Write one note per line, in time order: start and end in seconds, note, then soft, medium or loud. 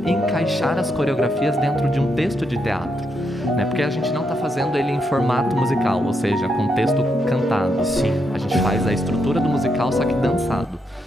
0.05 1.69 G#2 medium
0.05 0.59 B4 medium
0.05 0.24 F5 medium
0.23 0.41 D#5 medium
0.34 1.42 D#3 soft
0.42 0.60 C#5 medium
0.60 1.70 B3 soft
0.60 0.80 B4 medium
0.80 0.99 D#5 medium
0.89 1.45 D#4 soft
0.99 1.16 C#5 medium
1.18 1.72 G#4 soft
1.18 1.37 D#5 medium
1.38 1.56 F5 medium
1.47 1.73 D#4 soft
1.58 1.73 F#5 medium
1.74 2.27 C#2 soft
1.74 2.84 A#4 medium
1.74 2.83 F5 medium
2.00 2.28 A#2 soft
2.29 3.42 C#2 soft
2.56 3.42 G#2 soft
2.56 2.84 G#5 soft
2.84 3.42 C#3 soft
2.84 3.40 F5 soft
3.16 3.44 F3 soft
3.44 5.11 B2 medium
3.44 3.99 F#5 medium
3.49 4.01 D#5 medium
3.72 4.83 F#3 soft
4.02 5.12 D#4 soft
4.02 4.20 D#5 medium
4.22 4.39 F5 medium
4.32 4.88 F#4 soft
4.42 4.60 F#5 medium
4.60 5.15 B4 soft
4.60 4.79 G#5 medium
4.79 4.98 F#5 medium
4.90 5.16 F#4 soft
4.98 5.17 F5 medium
5.17 6.81 A#2 soft
5.17 5.98 A#4 soft
5.17 5.36 F#5 medium
5.38 5.56 G#5 medium
5.46 6.54 F#3 soft
5.57 5.75 A#5 medium
5.74 6.82 A#3 soft
5.74 6.27 F#5 medium
6.01 6.56 C#4 soft
6.28 6.83 F#4 soft
6.28 6.48 A#5 medium
6.50 6.68 G#5 medium
6.57 6.84 C#4 soft
6.69 6.85 F#5 medium
6.84 7.92 C#3 medium
6.84 7.41 A#4 medium
6.84 7.03 D#5 medium
7.05 7.23 C#5 medium
7.13 7.67 A#3 soft
7.24 7.42 B4 medium
7.41 7.95 C#4 soft
7.41 7.60 A#4 medium
7.60 7.76 C#5 medium
7.69 7.96 A#3 soft
7.78 7.97 D#5 medium
7.95 8.51 C#3 medium
7.95 8.48 F4 soft
7.95 8.48 C#5 medium
8.25 8.52 G#3 soft
8.51 10.21 F#2 medium
8.51 9.61 A#4 medium
8.51 9.36 F#5 medium
8.80 9.92 C#3 soft
9.09 10.22 A#3 medium
9.37 9.93 C#4 soft
9.37 9.50 F#5 medium
9.51 9.65 F5 medium
9.65 10.22 F#4 soft
9.65 9.93 D#5 medium
9.92 10.08 B3 medium
9.92 10.08 C#4 medium
9.92 10.08 B4 medium
9.92 10.05 C#5 medium
10.07 10.23 C#4 medium
10.07 10.23 C#5 medium
10.22 10.64 D#2 soft
10.22 10.64 F4 medium
10.22 10.64 A#4 soft
10.22 10.63 F5 medium
10.52 10.64 A#2 soft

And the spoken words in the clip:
encaixar as coreografias dentro de um texto de teatro né? Porque a gente não está fazendo ele em formato musical, ou seja, com texto cantado. Sim. A gente faz a estrutura do musical, só que dançado.